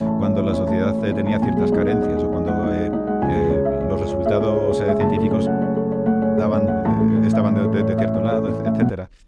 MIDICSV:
0, 0, Header, 1, 2, 480
1, 0, Start_track
1, 0, Tempo, 599401
1, 1144, Time_signature, 3, 2, 24, 8
1, 4502, Tempo, 623701
1, 5942, Tempo, 669643
1, 6948, End_track
2, 0, Start_track
2, 0, Title_t, "Felt piano"
2, 0, Program_c, 0, 0
2, 0, Control_c, 0, 64, 127
2, 0, Note_on_c, 0, 33, 68
2, 0, Note_on_c, 0, 57, 51
2, 0, Note_on_c, 0, 61, 51
2, 0, Note_on_c, 0, 64, 54
2, 0, Note_on_c, 0, 73, 53
2, 0, Note_on_c, 0, 76, 62
2, 49, Note_on_c, 0, 81, 53
2, 134, Note_off_c, 0, 73, 0
2, 136, Note_off_c, 0, 61, 0
2, 180, Note_on_c, 0, 73, 58
2, 247, Note_off_c, 0, 81, 0
2, 301, Note_off_c, 0, 64, 0
2, 301, Note_on_c, 0, 64, 55
2, 371, Note_off_c, 0, 73, 0
2, 423, Note_on_c, 0, 73, 58
2, 429, Note_on_c, 0, 61, 58
2, 491, Note_off_c, 0, 64, 0
2, 538, Note_on_c, 0, 81, 53
2, 543, Note_off_c, 0, 57, 0
2, 543, Note_on_c, 0, 57, 51
2, 613, Note_off_c, 0, 73, 0
2, 616, Note_off_c, 0, 61, 0
2, 665, Note_on_c, 0, 61, 51
2, 669, Note_on_c, 0, 73, 58
2, 732, Note_off_c, 0, 81, 0
2, 734, Note_off_c, 0, 57, 0
2, 786, Note_on_c, 0, 64, 53
2, 856, Note_off_c, 0, 61, 0
2, 858, Note_off_c, 0, 73, 0
2, 895, Note_on_c, 0, 61, 53
2, 897, Note_on_c, 0, 73, 52
2, 978, Note_off_c, 0, 64, 0
2, 1013, Note_on_c, 0, 57, 47
2, 1013, Note_on_c, 0, 81, 57
2, 1092, Note_off_c, 0, 61, 0
2, 1093, Note_off_c, 0, 73, 0
2, 1115, Note_off_c, 0, 33, 0
2, 1138, Note_on_c, 0, 80, 63
2, 1139, Note_off_c, 0, 57, 0
2, 1139, Note_off_c, 0, 81, 0
2, 1139, Note_on_c, 0, 35, 69
2, 1159, Control_c, 0, 64, 0
2, 1161, Note_off_c, 0, 76, 0
2, 1252, Note_on_c, 0, 68, 61
2, 1256, Note_on_c, 0, 56, 59
2, 1268, Control_c, 0, 64, 127
2, 1332, Note_off_c, 0, 80, 0
2, 1378, Note_on_c, 0, 63, 56
2, 1380, Note_on_c, 0, 75, 58
2, 1447, Note_off_c, 0, 68, 0
2, 1449, Note_off_c, 0, 56, 0
2, 1506, Note_on_c, 0, 78, 60
2, 1569, Note_off_c, 0, 63, 0
2, 1570, Note_off_c, 0, 75, 0
2, 1618, Note_on_c, 0, 75, 60
2, 1692, Note_off_c, 0, 78, 0
2, 1735, Note_on_c, 0, 68, 61
2, 1809, Note_off_c, 0, 75, 0
2, 1862, Note_on_c, 0, 75, 65
2, 1927, Note_off_c, 0, 68, 0
2, 1982, Note_on_c, 0, 56, 58
2, 1984, Note_on_c, 0, 78, 65
2, 2050, Note_off_c, 0, 75, 0
2, 2108, Note_on_c, 0, 63, 57
2, 2108, Note_on_c, 0, 75, 60
2, 2170, Note_off_c, 0, 56, 0
2, 2171, Note_off_c, 0, 78, 0
2, 2210, Note_on_c, 0, 68, 57
2, 2293, Note_off_c, 0, 63, 0
2, 2293, Note_off_c, 0, 75, 0
2, 2346, Note_on_c, 0, 75, 64
2, 2347, Note_on_c, 0, 63, 61
2, 2404, Note_off_c, 0, 68, 0
2, 2459, Note_on_c, 0, 78, 64
2, 2460, Note_on_c, 0, 56, 57
2, 2532, Note_off_c, 0, 75, 0
2, 2533, Note_off_c, 0, 63, 0
2, 2541, Note_off_c, 0, 35, 0
2, 2577, Note_off_c, 0, 78, 0
2, 2577, Note_on_c, 0, 37, 75
2, 2578, Note_off_c, 0, 56, 0
2, 2578, Note_on_c, 0, 80, 77
2, 2587, Control_c, 0, 64, 0
2, 2687, Note_on_c, 0, 56, 65
2, 2688, Note_on_c, 0, 68, 65
2, 2713, Control_c, 0, 64, 127
2, 2769, Note_off_c, 0, 80, 0
2, 2803, Note_on_c, 0, 61, 64
2, 2806, Note_on_c, 0, 73, 65
2, 2883, Note_off_c, 0, 56, 0
2, 2884, Note_off_c, 0, 68, 0
2, 2924, Note_on_c, 0, 76, 66
2, 3003, Note_off_c, 0, 61, 0
2, 3004, Note_off_c, 0, 73, 0
2, 3046, Note_on_c, 0, 73, 65
2, 3124, Note_off_c, 0, 76, 0
2, 3156, Note_on_c, 0, 68, 64
2, 3246, Note_off_c, 0, 73, 0
2, 3274, Note_on_c, 0, 73, 63
2, 3361, Note_off_c, 0, 68, 0
2, 3408, Note_on_c, 0, 76, 72
2, 3414, Note_on_c, 0, 56, 63
2, 3480, Note_off_c, 0, 73, 0
2, 3524, Note_on_c, 0, 73, 61
2, 3526, Note_on_c, 0, 61, 62
2, 3608, Note_off_c, 0, 76, 0
2, 3610, Note_off_c, 0, 56, 0
2, 3649, Note_on_c, 0, 68, 63
2, 3726, Note_off_c, 0, 73, 0
2, 3727, Note_off_c, 0, 61, 0
2, 3771, Note_on_c, 0, 73, 66
2, 3775, Note_on_c, 0, 61, 65
2, 3849, Note_off_c, 0, 68, 0
2, 3903, Note_on_c, 0, 56, 57
2, 3908, Note_on_c, 0, 76, 68
2, 3970, Note_off_c, 0, 73, 0
2, 3972, Note_off_c, 0, 61, 0
2, 3993, Note_off_c, 0, 37, 0
2, 3996, Note_on_c, 0, 30, 81
2, 4007, Note_on_c, 0, 42, 82
2, 4010, Note_on_c, 0, 81, 78
2, 4024, Note_off_c, 0, 56, 0
2, 4026, Note_off_c, 0, 76, 0
2, 4040, Control_c, 0, 64, 0
2, 4135, Note_on_c, 0, 57, 62
2, 4137, Note_on_c, 0, 69, 67
2, 4149, Control_c, 0, 64, 127
2, 4209, Note_off_c, 0, 81, 0
2, 4250, Note_on_c, 0, 61, 68
2, 4252, Note_on_c, 0, 73, 66
2, 4330, Note_off_c, 0, 57, 0
2, 4332, Note_off_c, 0, 69, 0
2, 4379, Note_on_c, 0, 78, 68
2, 4449, Note_off_c, 0, 61, 0
2, 4449, Note_off_c, 0, 73, 0
2, 4498, Note_on_c, 0, 73, 70
2, 4572, Note_off_c, 0, 78, 0
2, 4611, Note_on_c, 0, 69, 67
2, 4688, Note_off_c, 0, 73, 0
2, 4730, Note_on_c, 0, 73, 64
2, 4805, Note_off_c, 0, 69, 0
2, 4838, Note_on_c, 0, 57, 64
2, 4839, Note_on_c, 0, 78, 74
2, 4924, Note_off_c, 0, 73, 0
2, 4959, Note_on_c, 0, 73, 69
2, 4963, Note_on_c, 0, 61, 60
2, 5039, Note_off_c, 0, 57, 0
2, 5040, Note_off_c, 0, 78, 0
2, 5081, Note_on_c, 0, 69, 64
2, 5160, Note_off_c, 0, 73, 0
2, 5162, Note_off_c, 0, 61, 0
2, 5200, Note_on_c, 0, 73, 68
2, 5201, Note_on_c, 0, 61, 63
2, 5281, Note_off_c, 0, 69, 0
2, 5317, Note_on_c, 0, 78, 65
2, 5322, Note_on_c, 0, 57, 57
2, 5401, Note_off_c, 0, 61, 0
2, 5401, Note_off_c, 0, 73, 0
2, 5413, Note_off_c, 0, 30, 0
2, 5419, Note_off_c, 0, 42, 0
2, 5445, Note_on_c, 0, 33, 77
2, 5447, Note_off_c, 0, 78, 0
2, 5448, Note_on_c, 0, 81, 72
2, 5450, Note_off_c, 0, 57, 0
2, 5452, Note_on_c, 0, 45, 83
2, 5471, Control_c, 0, 64, 0
2, 5564, Note_on_c, 0, 69, 65
2, 5572, Note_on_c, 0, 57, 61
2, 5613, Control_c, 0, 64, 127
2, 5646, Note_off_c, 0, 81, 0
2, 5686, Note_on_c, 0, 61, 62
2, 5688, Note_on_c, 0, 73, 63
2, 5765, Note_off_c, 0, 69, 0
2, 5769, Note_off_c, 0, 57, 0
2, 5818, Note_on_c, 0, 76, 64
2, 5888, Note_off_c, 0, 61, 0
2, 5889, Note_off_c, 0, 73, 0
2, 5944, Note_on_c, 0, 73, 58
2, 6012, Note_off_c, 0, 76, 0
2, 6052, Note_on_c, 0, 69, 56
2, 6130, Note_off_c, 0, 73, 0
2, 6169, Note_on_c, 0, 73, 62
2, 6243, Note_off_c, 0, 69, 0
2, 6290, Note_on_c, 0, 76, 61
2, 6291, Note_on_c, 0, 57, 52
2, 6362, Note_off_c, 0, 73, 0
2, 6409, Note_on_c, 0, 61, 53
2, 6410, Note_on_c, 0, 73, 53
2, 6483, Note_off_c, 0, 76, 0
2, 6484, Note_off_c, 0, 57, 0
2, 6531, Note_on_c, 0, 69, 52
2, 6604, Note_off_c, 0, 61, 0
2, 6604, Note_off_c, 0, 73, 0
2, 6651, Note_on_c, 0, 61, 48
2, 6654, Note_on_c, 0, 73, 53
2, 6727, Note_off_c, 0, 69, 0
2, 6772, Note_on_c, 0, 57, 45
2, 6776, Note_on_c, 0, 76, 55
2, 6850, Note_off_c, 0, 61, 0
2, 6851, Note_off_c, 0, 73, 0
2, 6867, Note_off_c, 0, 33, 0
2, 6870, Note_off_c, 0, 45, 0
2, 6884, Note_on_c, 0, 35, 60
2, 6886, Note_on_c, 0, 47, 62
2, 6892, Note_on_c, 0, 78, 55
2, 6900, Note_off_c, 0, 57, 0
2, 6901, Note_off_c, 0, 76, 0
2, 6916, Control_c, 0, 64, 0
2, 6948, Note_off_c, 0, 35, 0
2, 6948, Note_off_c, 0, 47, 0
2, 6948, Note_off_c, 0, 78, 0
2, 6948, End_track
0, 0, End_of_file